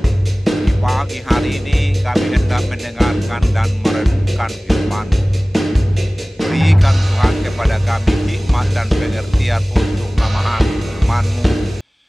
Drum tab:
CC |----------------|----------------|----------------|----------------|
HH |x-x-x-x-x-x-x-x-|x-x-x-x-x-x-x-x-|x-x-x-x-x-x-x-x-|x-x-x-x-x-x-----|
SD |----o-------o---|----o--o----o---|----o-------o---|----o-------o---|
T1 |----------------|----------------|----------------|-------------o--|
T2 |----------------|----------------|----------------|--------------o-|
FT |----------------|----------------|----------------|---------------o|
BD |o-----o-----o---|o-----o-----o---|o-----o-----o---|o-----o---------|

CC |x---------------|----------------|x---------------|
HH |--o-o-o-o-o-o-o-|o-o-o-o-o-o-o-o-|--o-o-o-o-o-o-o-|
SD |-o--o-------o---|-o--o-------o---|----o-------o---|
T1 |----------------|----------------|----------------|
T2 |----------------|----------------|----------------|
FT |----------------|----------------|----------------|
BD |o---o---o---o---|o---o---o---o---|o---o---o---o---|